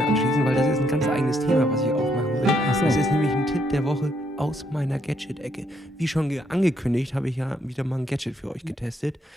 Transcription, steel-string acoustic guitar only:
Already playing: D3
0.08 A3
0.54 C4
1.01 D3
1.48 C4
1.98 F#4
2.45 G3
2.49 B3 D4

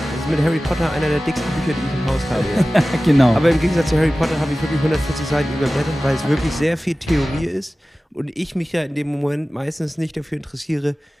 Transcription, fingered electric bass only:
Already playing: C#2
0.65 B1
1.36 B1
1.73 B1
2.08 B1
2.44 B1
2.80 B1
3.15 C2
3.52 C#2
3.87 C#2
4.23 C#2
4.59 C#2
4.95 C#2
5.30 C#2
5.65 C#2
6.37 D#1
7.08 D#1

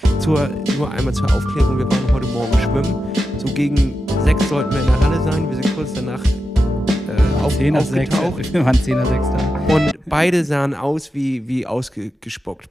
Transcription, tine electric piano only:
0.03 G3 A#3 D4 F4 A4
1.58 G3 A#3 D4 F4 A4
1.91 F4 A#4
2.08 A4 D5
2.40 C5 F5
2.51 G3 A3 C4 E4 A4
4.08 G3 A3 C4 E4 G#4
4.17 A4
4.58 A4 D5
4.71 A4 E5
4.90 G4 C5
5.01 G3 A#3 D4 F4 A4
6.55 G3 A#3 D4 F4 A4
7.17 G3 C4 D4 E4 A4
9.04 G3 C4 D4 A4 E5
9.35 G4 C5
9.65 A4 E5
9.84 A4 D5

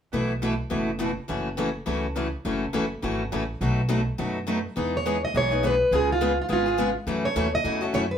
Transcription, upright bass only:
0.13 B1
0.71 F#1
1.29 F#1
1.87 C#2
2.45 F#1
2.74 F#1
3.03 G#1
3.32 A1
3.61 B1
4.19 F#2
4.77 E2
5.34 B1
5.91 C#2
6.49 G#1
7.07 F#2
7.36 D#2
7.64 E2
7.93 F#2

